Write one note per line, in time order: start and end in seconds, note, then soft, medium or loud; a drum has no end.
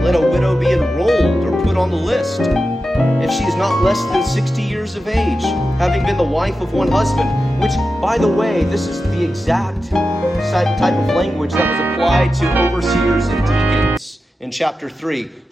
0.00 0.18 B1 medium
0.00 1.19 C3 medium
0.00 0.18 D#3 medium
0.00 0.18 F#3 soft
0.00 1.19 F#3 medium
0.00 1.20 A3 medium
0.00 0.18 C4 medium
0.00 1.18 D#4 medium
0.00 0.21 D5 medium
0.19 0.34 D#3 soft
0.19 0.34 F#3 soft
0.19 0.34 C4 soft
0.19 0.35 C5 medium
0.19 muted upright bass stroke soft
0.33 0.76 C2 medium
0.33 0.64 B4 medium
0.65 0.78 C5 medium
0.77 1.19 D2 medium
0.82 1.08 D5 medium
1.08 1.22 D#5 loud
1.20 1.63 D#2 medium
1.20 2.77 C#3 medium
1.20 1.55 F3 medium
1.20 2.77 G3 medium
1.20 1.56 G3 soft
1.20 4.67 A#3 medium
1.20 1.56 C#4 medium
1.20 2.77 D#4 medium
1.25 1.52 C#5 medium
1.53 1.61 G4 medium
1.64 2.06 F2 loud
2.07 2.50 G2 medium
2.12 2.39 C#5 medium
2.39 2.51 F3 soft
2.39 2.51 G3 soft
2.39 2.52 C#4 medium
2.39 2.53 D#5 medium
2.51 2.79 A#2 loud
2.56 2.83 G5 medium
2.81 2.97 D#5 medium
2.81 muted upright bass stroke soft
2.94 4.67 C3 medium
2.94 3.23 C3 medium
2.94 3.30 E3 soft
2.94 3.30 A#3 soft
2.94 4.67 C#4 medium
2.94 3.30 C#4 medium
2.94 4.67 E4 medium
3.00 3.26 E5 medium
3.25 3.41 G5 medium
3.25 muted upright bass stroke soft
3.39 3.81 G#2 medium
3.44 3.70 A#5 medium
3.70 3.83 C#6 loud
3.82 4.10 A#2 medium
3.82 4.13 C6 medium
4.10 4.12 F#5 medium
4.10 4.22 G5 medium
4.10 muted upright bass stroke soft
4.26 4.69 C3 medium
4.69 4.97 F2 medium
4.69 6.42 D#3 medium
4.69 6.42 F3 medium
4.69 6.42 C4 medium
4.69 6.42 F4 medium
5.00 muted upright bass stroke soft
5.13 5.56 D#2 medium
5.13 5.44 G#5 medium
5.42 5.67 G3 medium
5.42 5.68 G#3 soft
5.42 5.68 D#4 medium
5.42 5.84 G5 medium
5.57 5.99 C2 medium
5.88 6.01 F5 medium
6.00 6.43 G#1 medium
6.04 6.71 G#5 medium
6.43 6.86 A#1 medium
6.43 8.16 D3 medium
6.43 8.16 G#3 medium
6.43 9.74 A#3 medium
6.43 8.16 F4 medium
6.74 8.14 D3 medium
6.74 8.14 G#3 soft
6.74 8.15 C4 medium
6.87 7.29 G#1 loud
6.91 7.18 A#5 medium
7.18 7.58 G#5 medium
7.30 7.73 C2 medium
7.62 7.75 G5 medium
7.74 8.16 D2 loud
7.78 8.45 A#5 medium
8.16 8.59 D#2 medium
8.16 9.74 C#3 medium
8.16 9.88 F3 medium
8.16 9.74 G3 medium
8.16 9.88 G3 medium
8.16 9.89 C#4 medium
8.16 9.74 D#4 medium
8.61 8.88 F2 medium
8.90 muted upright bass stroke soft
9.05 9.46 G2 loud
9.47 9.61 A#2 loud
9.61 9.75 G2 medium
9.76 9.90 D#2 medium
9.91 10.33 F2 medium
9.91 10.78 D#3 medium
9.91 10.77 F3 medium
9.91 10.25 G3 medium
9.91 10.25 G#3 soft
9.91 10.77 C4 medium
9.91 10.26 D#4 medium
9.91 11.63 F4 loud
9.95 10.22 G#5 medium
10.22 10.35 C5 medium
10.35 10.77 G#2 medium
10.35 10.65 D#5 medium
10.66 10.79 G5 medium
10.77 10.92 A#2 medium
10.77 11.64 D3 medium
10.77 11.64 G#3 medium
10.77 11.48 G#3 medium
10.77 11.64 A#3 medium
10.77 11.49 C4 soft
10.77 11.49 D4 medium
10.82 11.09 G#5 medium
10.92 11.06 G#2 medium
11.06 11.20 F2 medium
11.06 11.17 D5 medium
11.20 11.63 F2 loud
11.51 11.92 G3 medium
11.51 11.92 A#3 medium
11.51 11.93 C#4 medium
11.51 11.91 D#4 medium
11.51 11.93 G4 medium
11.51 11.93 A#4 medium
11.51 11.93 D#5 loud
11.65 12.07 D#2 medium
11.93 12.06 A#3 medium
11.93 12.08 C#4 medium
11.93 12.08 G4 medium
11.93 12.10 A#4 medium
11.93 12.10 G5 loud
11.97 12.10 D#4 medium
11.97 12.08 C#5 medium
12.07 12.51 C2 medium
12.07 12.21 C#3 loud
12.07 12.21 G3 loud
12.07 12.21 A#3 loud
12.07 12.23 G4 loud
12.07 12.22 C#5 loud
12.07 12.23 D#5 medium
12.07 12.23 A#5 loud
12.37 12.51 G#3 medium
12.37 12.53 A#4 medium
12.41 12.53 F4 medium
12.41 12.53 C#5 medium
12.41 12.53 G#5 loud
12.51 12.94 A#1 medium
12.51 12.64 A#3 medium
12.51 12.64 C#4 medium
12.51 12.67 D#4 medium
12.51 12.64 G4 medium
12.51 12.67 A#4 loud
12.51 12.67 C#5 medium
12.51 12.67 G5 loud
12.80 13.21 A#3 medium
12.80 13.21 C#4 loud
12.80 13.21 F4 loud
12.85 13.24 D#4 medium
12.85 13.24 A#4 medium
12.85 13.24 C#5 medium
12.85 13.24 F5 loud
12.95 13.37 G1 loud
13.24 13.39 G3 medium
13.24 13.39 A#3 medium
13.24 13.37 D#4 medium
13.24 13.40 G4 medium
13.28 13.41 C#4 medium
13.28 13.41 A#4 medium
13.28 13.40 D#5 loud
13.38 13.81 G#1 medium
13.38 13.97 F#3 medium
13.38 13.97 C4 medium
13.38 13.97 C4 loud
13.38 13.97 D#4 medium
13.38 13.97 G#4 loud
13.38 13.97 D#5 loud
13.42 13.97 F#4 medium
13.82 13.97 A#1 loud